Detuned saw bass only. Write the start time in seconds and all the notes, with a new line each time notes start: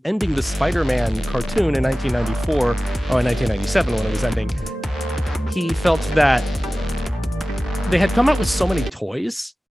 0.21 G1
1.92 G1
2.44 G1
2.95 G1
3.91 F#1
4.18 F1
4.84 D2
5.69 G1
6.67 F1
6.89 D#1
7.41 G1
7.92 G1
8.44 G1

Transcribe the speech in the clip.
ending the Spider-Man cartoon in 1994 or in 1997 when it was ending, he felt that they had come out with so many toys